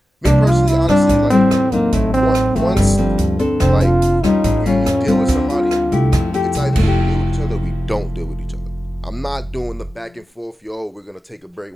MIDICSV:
0, 0, Header, 1, 5, 480
1, 0, Start_track
1, 0, Key_signature, -1, "major"
1, 0, Tempo, 420168
1, 284, Time_signature, 4, 2, 24, 8
1, 12657, End_track
2, 0, Start_track
2, 0, Title_t, "Trombone"
2, 0, Program_c, 0, 57
2, 290, Note_on_c, 0, 62, 93
2, 535, Note_on_c, 0, 65, 85
2, 552, Note_off_c, 0, 62, 0
2, 779, Note_on_c, 0, 64, 93
2, 796, Note_off_c, 0, 65, 0
2, 1011, Note_off_c, 0, 64, 0
2, 1021, Note_on_c, 0, 62, 91
2, 1459, Note_off_c, 0, 62, 0
2, 1489, Note_on_c, 0, 60, 82
2, 1977, Note_on_c, 0, 58, 81
2, 1994, Note_off_c, 0, 60, 0
2, 2207, Note_on_c, 0, 57, 78
2, 2224, Note_off_c, 0, 58, 0
2, 2435, Note_off_c, 0, 57, 0
2, 2442, Note_on_c, 0, 60, 90
2, 2922, Note_on_c, 0, 57, 81
2, 2939, Note_off_c, 0, 60, 0
2, 3153, Note_on_c, 0, 55, 70
2, 3171, Note_off_c, 0, 57, 0
2, 3876, Note_off_c, 0, 55, 0
2, 4111, Note_on_c, 0, 60, 84
2, 4368, Note_on_c, 0, 65, 86
2, 4385, Note_off_c, 0, 60, 0
2, 4844, Note_on_c, 0, 63, 87
2, 4861, Note_off_c, 0, 65, 0
2, 5327, Note_on_c, 0, 61, 84
2, 5344, Note_off_c, 0, 63, 0
2, 5802, Note_on_c, 0, 60, 84
2, 5819, Note_off_c, 0, 61, 0
2, 6281, Note_off_c, 0, 60, 0
2, 6296, Note_on_c, 0, 65, 70
2, 6963, Note_off_c, 0, 65, 0
2, 12657, End_track
3, 0, Start_track
3, 0, Title_t, "Nylon-string guitar"
3, 0, Program_c, 1, 24
3, 282, Note_on_c, 1, 48, 46
3, 288, Note_on_c, 1, 53, 48
3, 291, Note_on_c, 1, 62, 52
3, 293, Note_on_c, 1, 58, 46
3, 762, Note_off_c, 1, 53, 0
3, 762, Note_off_c, 1, 58, 0
3, 764, Note_off_c, 1, 62, 0
3, 1013, Note_on_c, 1, 55, 56
3, 1018, Note_on_c, 1, 60, 61
3, 1021, Note_on_c, 1, 64, 60
3, 1219, Note_off_c, 1, 48, 0
3, 1253, Note_on_c, 1, 45, 48
3, 1449, Note_off_c, 1, 55, 0
3, 1451, Note_off_c, 1, 60, 0
3, 1453, Note_off_c, 1, 64, 0
3, 1497, Note_on_c, 1, 55, 59
3, 1500, Note_on_c, 1, 60, 66
3, 1507, Note_on_c, 1, 64, 65
3, 1931, Note_off_c, 1, 55, 0
3, 1932, Note_off_c, 1, 60, 0
3, 1936, Note_off_c, 1, 64, 0
3, 1971, Note_on_c, 1, 54, 57
3, 1975, Note_on_c, 1, 60, 53
3, 1983, Note_on_c, 1, 63, 61
3, 2182, Note_off_c, 1, 45, 0
3, 2213, Note_on_c, 1, 45, 51
3, 2887, Note_off_c, 1, 54, 0
3, 2890, Note_off_c, 1, 60, 0
3, 2891, Note_off_c, 1, 63, 0
3, 2918, Note_on_c, 1, 53, 56
3, 2923, Note_on_c, 1, 57, 54
3, 2925, Note_on_c, 1, 60, 64
3, 3142, Note_off_c, 1, 45, 0
3, 3164, Note_on_c, 1, 43, 52
3, 3360, Note_off_c, 1, 53, 0
3, 3362, Note_off_c, 1, 57, 0
3, 3364, Note_off_c, 1, 60, 0
3, 3405, Note_on_c, 1, 53, 59
3, 3409, Note_on_c, 1, 57, 62
3, 3411, Note_on_c, 1, 60, 64
3, 3844, Note_off_c, 1, 53, 0
3, 3845, Note_off_c, 1, 57, 0
3, 3845, Note_off_c, 1, 60, 0
3, 3874, Note_on_c, 1, 60, 65
3, 3877, Note_on_c, 1, 62, 65
3, 3883, Note_on_c, 1, 69, 59
3, 4097, Note_off_c, 1, 43, 0
3, 4114, Note_on_c, 1, 53, 49
3, 4798, Note_off_c, 1, 60, 0
3, 4799, Note_off_c, 1, 62, 0
3, 4802, Note_off_c, 1, 69, 0
3, 4831, Note_off_c, 1, 53, 0
3, 4836, Note_on_c, 1, 55, 58
3, 4844, Note_on_c, 1, 61, 56
3, 4846, Note_on_c, 1, 65, 64
3, 5079, Note_on_c, 1, 45, 54
3, 5279, Note_off_c, 1, 55, 0
3, 5283, Note_off_c, 1, 61, 0
3, 5283, Note_off_c, 1, 65, 0
3, 5322, Note_on_c, 1, 55, 59
3, 5328, Note_on_c, 1, 61, 63
3, 5334, Note_on_c, 1, 65, 68
3, 5762, Note_off_c, 1, 55, 0
3, 5765, Note_off_c, 1, 61, 0
3, 5769, Note_off_c, 1, 65, 0
3, 5789, Note_on_c, 1, 55, 59
3, 5798, Note_on_c, 1, 60, 56
3, 5802, Note_on_c, 1, 65, 59
3, 6015, Note_off_c, 1, 45, 0
3, 6036, Note_on_c, 1, 50, 52
3, 6717, Note_off_c, 1, 55, 0
3, 6721, Note_off_c, 1, 60, 0
3, 6723, Note_off_c, 1, 65, 0
3, 6762, Note_on_c, 1, 57, 54
3, 6767, Note_on_c, 1, 64, 59
3, 6773, Note_on_c, 1, 67, 67
3, 6975, Note_off_c, 1, 50, 0
3, 6994, Note_on_c, 1, 53, 52
3, 7204, Note_off_c, 1, 57, 0
3, 7204, Note_off_c, 1, 64, 0
3, 7209, Note_off_c, 1, 67, 0
3, 7237, Note_on_c, 1, 57, 61
3, 7243, Note_on_c, 1, 64, 61
3, 7251, Note_on_c, 1, 67, 60
3, 7670, Note_off_c, 1, 53, 0
3, 7684, Note_on_c, 1, 53, 54
3, 7719, Note_off_c, 1, 57, 0
3, 7723, Note_off_c, 1, 64, 0
3, 7724, Note_off_c, 1, 67, 0
3, 7745, Note_on_c, 1, 57, 61
3, 7805, Note_on_c, 1, 64, 59
3, 7854, Note_on_c, 1, 67, 61
3, 11682, Note_off_c, 1, 53, 0
3, 11744, Note_off_c, 1, 57, 0
3, 11803, Note_off_c, 1, 64, 0
3, 11853, Note_off_c, 1, 67, 0
3, 12657, End_track
4, 0, Start_track
4, 0, Title_t, "Upright bass"
4, 0, Program_c, 2, 32
4, 286, Note_on_c, 2, 36, 95
4, 958, Note_off_c, 2, 36, 0
4, 1007, Note_on_c, 2, 43, 90
4, 1228, Note_off_c, 2, 43, 0
4, 1249, Note_on_c, 2, 33, 85
4, 1692, Note_off_c, 2, 33, 0
4, 1731, Note_on_c, 2, 40, 75
4, 2173, Note_off_c, 2, 40, 0
4, 2205, Note_on_c, 2, 33, 89
4, 2877, Note_off_c, 2, 33, 0
4, 2919, Note_on_c, 2, 33, 85
4, 3143, Note_off_c, 2, 33, 0
4, 3161, Note_on_c, 2, 31, 98
4, 3607, Note_off_c, 2, 31, 0
4, 3632, Note_on_c, 2, 38, 84
4, 4081, Note_off_c, 2, 38, 0
4, 4111, Note_on_c, 2, 29, 104
4, 4789, Note_off_c, 2, 29, 0
4, 4840, Note_on_c, 2, 40, 81
4, 5063, Note_off_c, 2, 40, 0
4, 5074, Note_on_c, 2, 33, 89
4, 5523, Note_off_c, 2, 33, 0
4, 5558, Note_on_c, 2, 41, 77
4, 6005, Note_off_c, 2, 41, 0
4, 6034, Note_on_c, 2, 38, 96
4, 6712, Note_off_c, 2, 38, 0
4, 6762, Note_on_c, 2, 36, 82
4, 6984, Note_off_c, 2, 36, 0
4, 6997, Note_on_c, 2, 41, 91
4, 7446, Note_off_c, 2, 41, 0
4, 7477, Note_on_c, 2, 36, 81
4, 7703, Note_off_c, 2, 36, 0
4, 7724, Note_on_c, 2, 29, 92
4, 11269, Note_off_c, 2, 29, 0
4, 12657, End_track
5, 0, Start_track
5, 0, Title_t, "Drums"
5, 287, Note_on_c, 9, 37, 59
5, 287, Note_on_c, 9, 42, 39
5, 288, Note_on_c, 9, 36, 56
5, 401, Note_off_c, 9, 37, 0
5, 401, Note_off_c, 9, 42, 0
5, 402, Note_off_c, 9, 36, 0
5, 534, Note_on_c, 9, 42, 25
5, 648, Note_off_c, 9, 42, 0
5, 769, Note_on_c, 9, 42, 39
5, 884, Note_off_c, 9, 42, 0
5, 1009, Note_on_c, 9, 36, 23
5, 1011, Note_on_c, 9, 37, 53
5, 1011, Note_on_c, 9, 42, 24
5, 1123, Note_off_c, 9, 36, 0
5, 1126, Note_off_c, 9, 37, 0
5, 1126, Note_off_c, 9, 42, 0
5, 1248, Note_on_c, 9, 36, 55
5, 1248, Note_on_c, 9, 42, 45
5, 1362, Note_off_c, 9, 42, 0
5, 1363, Note_off_c, 9, 36, 0
5, 1487, Note_on_c, 9, 42, 30
5, 1602, Note_off_c, 9, 42, 0
5, 1725, Note_on_c, 9, 37, 58
5, 1725, Note_on_c, 9, 42, 38
5, 1839, Note_off_c, 9, 37, 0
5, 1839, Note_off_c, 9, 42, 0
5, 1963, Note_on_c, 9, 42, 26
5, 1965, Note_on_c, 9, 36, 21
5, 2077, Note_off_c, 9, 42, 0
5, 2079, Note_off_c, 9, 36, 0
5, 2197, Note_on_c, 9, 42, 42
5, 2204, Note_on_c, 9, 36, 59
5, 2312, Note_off_c, 9, 42, 0
5, 2318, Note_off_c, 9, 36, 0
5, 2441, Note_on_c, 9, 42, 22
5, 2555, Note_off_c, 9, 42, 0
5, 2682, Note_on_c, 9, 37, 54
5, 2682, Note_on_c, 9, 42, 35
5, 2796, Note_off_c, 9, 37, 0
5, 2796, Note_off_c, 9, 42, 0
5, 2921, Note_on_c, 9, 36, 19
5, 2922, Note_on_c, 9, 42, 23
5, 3036, Note_off_c, 9, 36, 0
5, 3036, Note_off_c, 9, 42, 0
5, 3158, Note_on_c, 9, 37, 55
5, 3158, Note_on_c, 9, 42, 36
5, 3161, Note_on_c, 9, 36, 55
5, 3272, Note_off_c, 9, 37, 0
5, 3272, Note_off_c, 9, 42, 0
5, 3275, Note_off_c, 9, 36, 0
5, 3396, Note_on_c, 9, 42, 25
5, 3510, Note_off_c, 9, 42, 0
5, 3638, Note_on_c, 9, 42, 38
5, 3752, Note_off_c, 9, 42, 0
5, 3876, Note_on_c, 9, 42, 22
5, 3877, Note_on_c, 9, 36, 21
5, 3990, Note_off_c, 9, 42, 0
5, 3991, Note_off_c, 9, 36, 0
5, 4113, Note_on_c, 9, 37, 58
5, 4113, Note_on_c, 9, 42, 39
5, 4115, Note_on_c, 9, 36, 54
5, 4227, Note_off_c, 9, 37, 0
5, 4227, Note_off_c, 9, 42, 0
5, 4230, Note_off_c, 9, 36, 0
5, 4347, Note_on_c, 9, 42, 24
5, 4462, Note_off_c, 9, 42, 0
5, 4591, Note_on_c, 9, 42, 38
5, 4705, Note_off_c, 9, 42, 0
5, 4836, Note_on_c, 9, 36, 21
5, 4840, Note_on_c, 9, 37, 53
5, 4840, Note_on_c, 9, 42, 26
5, 4950, Note_off_c, 9, 36, 0
5, 4954, Note_off_c, 9, 37, 0
5, 4954, Note_off_c, 9, 42, 0
5, 5072, Note_on_c, 9, 42, 42
5, 5076, Note_on_c, 9, 36, 54
5, 5187, Note_off_c, 9, 42, 0
5, 5190, Note_off_c, 9, 36, 0
5, 5319, Note_on_c, 9, 42, 28
5, 5434, Note_off_c, 9, 42, 0
5, 5555, Note_on_c, 9, 37, 56
5, 5555, Note_on_c, 9, 42, 43
5, 5669, Note_off_c, 9, 37, 0
5, 5669, Note_off_c, 9, 42, 0
5, 5798, Note_on_c, 9, 36, 22
5, 5801, Note_on_c, 9, 42, 26
5, 5912, Note_off_c, 9, 36, 0
5, 5915, Note_off_c, 9, 42, 0
5, 6039, Note_on_c, 9, 36, 54
5, 6039, Note_on_c, 9, 42, 42
5, 6153, Note_off_c, 9, 36, 0
5, 6153, Note_off_c, 9, 42, 0
5, 6278, Note_on_c, 9, 42, 23
5, 6392, Note_off_c, 9, 42, 0
5, 6522, Note_on_c, 9, 37, 50
5, 6522, Note_on_c, 9, 42, 35
5, 6636, Note_off_c, 9, 37, 0
5, 6636, Note_off_c, 9, 42, 0
5, 6761, Note_on_c, 9, 36, 21
5, 6761, Note_on_c, 9, 42, 26
5, 6875, Note_off_c, 9, 36, 0
5, 6875, Note_off_c, 9, 42, 0
5, 6998, Note_on_c, 9, 37, 59
5, 6998, Note_on_c, 9, 42, 38
5, 7000, Note_on_c, 9, 36, 57
5, 7112, Note_off_c, 9, 37, 0
5, 7112, Note_off_c, 9, 42, 0
5, 7114, Note_off_c, 9, 36, 0
5, 7241, Note_on_c, 9, 42, 27
5, 7356, Note_off_c, 9, 42, 0
5, 7480, Note_on_c, 9, 42, 40
5, 7594, Note_off_c, 9, 42, 0
5, 7718, Note_on_c, 9, 49, 49
5, 7720, Note_on_c, 9, 36, 69
5, 7832, Note_off_c, 9, 49, 0
5, 7835, Note_off_c, 9, 36, 0
5, 12657, End_track
0, 0, End_of_file